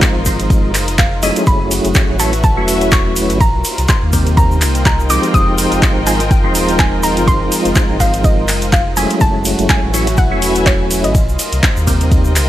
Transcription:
Already playing: F3 G#3 C4 D#4 F4 A#4 C5 D#5
0.02 kick, clap, closed hi-hat, ride, shaker
0.15 G#1
0.25 F3 G#3 C4 D#4 F4, kick, open hi-hat, ride, shaker
0.40 closed hi-hat, shaker
0.50 kick, closed hi-hat, ride, shaker
0.74 F1, clap, open hi-hat, ride, shaker
0.88 closed hi-hat, shaker
0.98 F5, kick, clap, closed hi-hat, ride, shaker
1.22 F#3 A3 C#4 E4 G#4 D#5, open hi-hat, ride, shaker
1.36 closed hi-hat, shaker
1.47 F#1 A3 E4 F#4 C#5 B5, kick, closed hi-hat, ride, shaker
1.71 open hi-hat, ride, shaker
1.85 F#1, closed hi-hat, shaker
1.92 B4, kick, clap, closed hi-hat, ride, shaker
2.09 A1
2.17 F#3 A3 C#4 E4 F#4 E5 A5, open hi-hat, ride, shaker
2.33 closed hi-hat, shaker
2.44 A5, kick, closed hi-hat, ride, shaker
2.57 E1 F#3 A3 C#4 E4 F#4
2.68 open hi-hat, ride, shaker
2.81 closed hi-hat, shaker
2.92 C#6, kick, clap, closed hi-hat, ride, shaker
3.16 open hi-hat, ride, shaker
3.30 A1, closed hi-hat, shaker
3.40 A#3 D#4 F4 G4 C5 A#5, kick, closed hi-hat, ride, shaker
3.52 C2 A#4
3.61 D#5, open hi-hat, ride, shaker
3.78 C2, closed hi-hat, shaker
3.88 C6, kick, clap, closed hi-hat, ride, shaker
4.02 D#2
4.13 C3 D#3 G3 A#3 C4, kick, open hi-hat, ride, shaker
4.26 G5, closed hi-hat, shaker
4.37 A#5, kick, closed hi-hat, ride, shaker
4.51 shaker
4.61 C2, clap, open hi-hat, ride, shaker
4.75 closed hi-hat, shaker
4.85 A#5, kick, clap, closed hi-hat, ride, shaker
5.00 shaker
5.10 F3 G#3 C4 D#4 G4 D6, open hi-hat, ride, shaker
5.23 closed hi-hat, shaker
5.34 F1 G#3 F4 D#6, kick, closed hi-hat, ride, shaker
5.58 open hi-hat, ride, shaker
5.72 F1, closed hi-hat, shaker
5.82 kick, clap, closed hi-hat, ride, shaker
5.96 G#1
6.06 F3 G#3 C4 D#4 F4 G#5, open hi-hat, ride, shaker
6.20 closed hi-hat, shaker
6.31 G5, kick, closed hi-hat, ride, shaker
6.44 D#1 F3 G#3 C4 D#4 F4
6.55 open hi-hat, ride, shaker
6.69 closed hi-hat, shaker
6.79 G#5, kick, clap, closed hi-hat, ride, shaker
7.03 A#5, open hi-hat, ride, shaker
7.17 G#1, closed hi-hat, shaker
7.27 C6, kick, closed hi-hat, ride, shaker
7.41 F1
7.52 open hi-hat, ride, shaker
7.65 F1, closed hi-hat, shaker
7.75 kick, clap, closed hi-hat, ride, shaker
7.89 G#1
8.00 F3 G#3 C4 D#4 F4 F5, kick, open hi-hat, ride, shaker
8.14 closed hi-hat, shaker
8.24 D#5, kick, closed hi-hat, ride, shaker
8.48 F1, clap, open hi-hat, ride, shaker
8.62 closed hi-hat, shaker
8.72 F5, kick, clap, closed hi-hat, ride, shaker
8.97 F#3 G#3 A3 C#4 E4 G#5, open hi-hat, ride, shaker
9.10 closed hi-hat, shaker
9.21 F#1 F#3 E4 F#4 C#5 A5, kick, closed hi-hat, ride, shaker
9.45 open hi-hat, ride, shaker
9.59 F#1, closed hi-hat, shaker
9.69 G#5, kick, clap, closed hi-hat, ride, shaker
9.81 A1 B4 E5
9.94 F#3 A3 C#4 E4 F#4, open hi-hat, ride, shaker
10.07 G#5, closed hi-hat, shaker
10.17 F#5, kick, closed hi-hat, ride, shaker
10.31 E1 F#3 A3 C#4 E4 F#4
10.42 open hi-hat, ride, shaker
10.55 closed hi-hat, shaker
10.66 C#5, kick, clap, closed hi-hat, ride, shaker
10.91 open hi-hat, ride, shaker
11.04 A1 D#5, closed hi-hat, shaker
11.15 A#3 D#4 F4 G4 C5, kick, closed hi-hat, ride, shaker
11.28 C2 D#5, shaker
11.39 open hi-hat, ride, shaker
11.46 A#4
11.52 C2, closed hi-hat, shaker
11.63 kick, clap, closed hi-hat, ride, shaker
11.77 D#2, shaker
11.87 C3 D#3 G3 A#3 C4, kick, open hi-hat, ride, shaker
12.01 G5, closed hi-hat, shaker
12.11 kick, closed hi-hat, ride, shaker
12.25 shaker
12.36 C2, clap, open hi-hat, ride, shaker

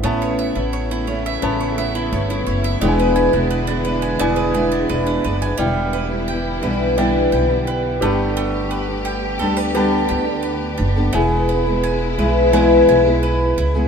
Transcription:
0.03 A1 A2 C#3 E3 A3 B3 C#4 E4 B4 A5
0.22 C#5
0.39 E5
0.55 A1 B3 C#4 E4
0.73 C#5
0.89 B3 C#4 E4
1.07 A3 B3 C#4 E4 C#5
1.26 E5
1.42 A1 B3 C#4 B4 A5
1.61 C#5
1.77 A3 B3 C#4 E4 E5
1.95 E4
2.11 G1 A3 B3 C#4 E4 C#5
2.30 E4
2.47 F#1 C#5
2.64 E5
2.81 E1 E2 D3 E3 G#3 B3 D4 E4 D5 G5
2.89 G#5
2.99 B4
3.16 G#5
3.33 E1 G#3 B3 D4 E4
3.51 B4
3.67 G#3 B3 D4 E4
3.85 G#3 B3 D4 E4 B4
4.02 G#5
4.19 E1 B3 E4 D5 G#5
4.36 B4
4.54 G#3 B3 D4 E4 G#5
4.72 D4
4.88 E1 G#3 B3 D4 E4 B4
5.07 D4
5.24 F#1 B4
5.42 G#5
5.57 E1 D3 E3 G3 B3 E4 D5 G5
5.93 B4
6.09 G3 B3 E4
6.28 G5
6.61 B1 D3 E3 G3 B3 E4 B4
6.96 D3 E3 G3 B3 D4 E4 D5 G5
7.32 B1 G5
7.48 G3 B3 E4
7.67 B4
8.01 G1 G3 A3 B3 D4 G4 A4 B4 A5
8.37 A3
8.71 B4
8.88 B3 D4 A4
9.05 G5
9.39 D2 G3 B3 D4 A4
9.57 B4
9.74 G3 B3 D4 G4 A4 B4 A5
10.09 D2 G5
10.26 B3 D4 A4
10.43 B4
10.78 F#1 D4
10.96 G3 B3 D4 A4
11.13 E1 G#3 B3 E4 G#4 B4 G#5
11.49 B4
11.66 G#3 B3 E4 G#4
11.84 G#5
12.18 B1 E2 E3 G#3 B3 E4 G#4 B4
12.51 E2 E3 G#3 B3 E4 G#4 B4 G#5
12.88 B1 G#5
13.05 G#3 B3 E4 G#4
13.23 B4
13.57 C#2 E4
13.75 E2 E3 G#3 B3 E4 G#4

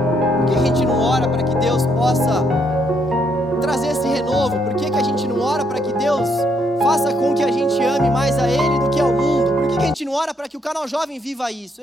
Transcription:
Already playing: F1 F2 C3 G#3 D#4 C5 D#5 G#5
0.07 D#4
0.12 C3
0.21 C5 G#5
0.34 G#3
0.39 C3
0.55 F1 F2 D#5
0.72 D#4
0.78 C3
0.89 C5 G#5
1.00 G#3
1.07 C3
1.23 C5
1.40 D#4
1.55 C5 G#5
1.72 C3
1.88 G#3 D#5
2.03 D#4
2.08 C3
2.20 C5 G#5
2.29 G#3
2.34 C3
2.50 D#2 F#5
2.71 C#5
2.89 F#4
3.11 A#3 A#5
3.32 C#5
3.52 F#4
3.56 A#3
3.73 A#5
3.94 C#5
4.04 A#3
4.13 A#5
4.32 G#2 F#5
4.52 C5
4.74 F#4
4.93 G#3 G#5
5.14 C5
5.35 F#4
5.40 G#3
5.55 G#5
5.76 C5
5.86 G#3
5.95 G#5
6.17 A#2 F5
6.38 C#5
6.58 F4
6.80 G#3 G#5
6.99 C#5
7.18 F4
7.24 G#3
7.40 G#5
7.60 C#5
7.71 G#3
7.80 G#5
7.99 C#2 F5
8.20 C#5
8.41 F4
8.59 G#3 C6
8.79 C#5
8.99 F4
9.03 G#3
9.19 C6
9.38 C#5
9.47 G#3
9.58 C6
9.76 D#2 F#5

